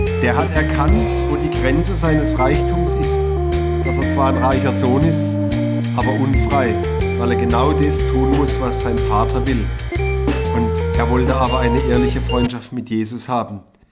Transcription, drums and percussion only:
0.06 kick, ride
0.39 snare
0.55 kick, snare, hi-hat pedal, ride
0.88 kick, crash
1.54 kick, hi-hat pedal, ride
1.87 ride
2.04 kick, ride
2.53 kick, hi-hat pedal, ride
3.03 kick, ride
3.52 kick, hi-hat pedal, ride
4.02 kick, ride
4.51 kick, hi-hat pedal, ride
4.85 ride
5.01 kick, ride
5.51 kick, hi-hat pedal, ride
5.84 ride
6.01 kick, ride
6.33 kick
6.50 kick, hi-hat pedal, ride
6.84 ride
7.00 kick, ride
7.49 kick, hi-hat pedal, ride
7.83 ride
7.99 kick, ride
8.32 snare
8.48 kick, hi-hat pedal, ride
8.80 ride
8.97 kick, ride
9.46 kick, hi-hat pedal, ride
9.79 ride
9.95 kick, ride
10.27 snare, ride
10.44 hi-hat pedal
10.78 ride
10.94 kick, ride
11.27 snare
11.44 kick, hi-hat pedal, ride
11.77 ride
11.93 kick, ride
12.43 kick, hi-hat pedal, ride

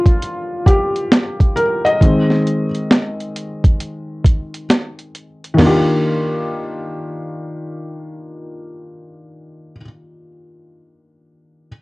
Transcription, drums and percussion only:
0.06 kick, closed hi-hat
0.22 closed hi-hat
0.66 kick, closed hi-hat
0.96 closed hi-hat
1.12 snare, closed hi-hat
1.40 kick, closed hi-hat
1.57 closed hi-hat
1.86 closed hi-hat
2.01 kick, closed hi-hat
2.30 snare
2.47 closed hi-hat
2.75 closed hi-hat
2.91 snare, closed hi-hat
3.20 closed hi-hat
3.36 closed hi-hat
3.64 kick, closed hi-hat
3.80 closed hi-hat
4.24 kick, closed hi-hat
4.54 closed hi-hat
4.70 snare, closed hi-hat
4.99 closed hi-hat
5.15 closed hi-hat
5.44 closed hi-hat
5.58 snare, floor tom, crash

